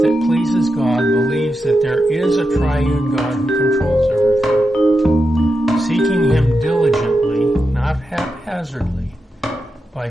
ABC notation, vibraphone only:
X:1
M:4/4
L:1/8
Q:"Swing 16ths" 1/4=96
K:Bbmix
V:1 name="Vibraphone"
B, D2 G B A2 D | C D2 G c A2 E | B, D2 G B A2 D | z8 |]